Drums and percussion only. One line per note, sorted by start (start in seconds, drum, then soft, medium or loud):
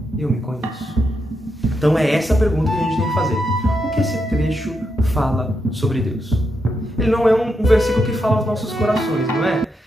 0.13 taiko mid medium
0.13 taiko high medium
0.29 taiko mid medium
0.29 taiko high medium
0.63 taiko rim medium
0.63 taiko high medium
0.81 taiko high medium
0.97 taiko medium
0.97 taiko mid medium
0.97 taiko high medium
1.31 taiko high medium
1.47 taiko high medium
1.64 taiko medium
1.64 taiko mid medium
1.64 taiko high medium
1.97 taiko high medium
2.14 taiko high medium
2.31 taiko medium
2.31 taiko low-mid medium
2.31 taiko high medium
2.48 taiko low-mid medium
2.64 taiko low-mid medium
2.64 taiko high medium
2.81 taiko high medium
2.97 taiko low-mid medium
2.97 taiko high medium
3.15 taiko low-mid medium
3.31 taiko low-mid medium
3.31 taiko high medium
3.48 taiko low-mid medium
3.48 taiko high medium
3.64 taiko medium
3.64 taiko low-mid medium
3.64 taiko high medium
3.98 taiko low-mid loud
3.98 taiko high medium
4.15 taiko high medium
4.32 taiko medium
4.32 taiko high medium
4.65 taiko high medium
4.82 taiko high medium
4.98 taiko medium
4.98 taiko low-mid medium
4.98 taiko mid medium
4.98 taiko high medium
5.15 taiko low-mid medium
5.15 taiko mid medium
5.32 taiko low-mid medium
5.32 taiko mid medium
5.32 taiko high soft
5.48 taiko low-mid medium
5.48 taiko mid medium
5.48 taiko high medium
5.65 taiko low-mid medium
5.65 taiko mid medium
5.65 taiko high medium
5.83 taiko low-mid medium
5.83 taiko mid medium
5.98 taiko low-mid medium
5.98 taiko mid medium
5.98 taiko high medium
6.15 taiko high soft
6.32 taiko medium
6.32 taiko low-mid loud
6.32 taiko mid loud
6.32 taiko high medium
6.65 taiko low-mid loud
6.65 taiko mid loud
6.65 taiko high medium
6.82 taiko high medium
6.98 taiko medium
6.98 taiko low-mid medium
6.98 taiko mid medium
6.98 taiko high medium
7.31 taiko high soft
7.48 taiko high medium
7.64 taiko medium
7.64 taiko low-mid medium
7.64 taiko mid medium
7.64 taiko high medium
7.97 taiko low-mid loud
7.97 taiko mid loud
7.97 taiko high medium
8.13 taiko high medium
8.29 taiko low-mid medium
8.29 taiko mid loud
8.29 taiko high medium
8.63 taiko high medium
8.79 taiko low-mid medium
8.79 taiko mid medium
8.79 taiko high medium
8.96 taiko rim medium
8.96 taiko high medium
9.29 taiko rim medium
9.29 taiko high medium
9.46 taiko high medium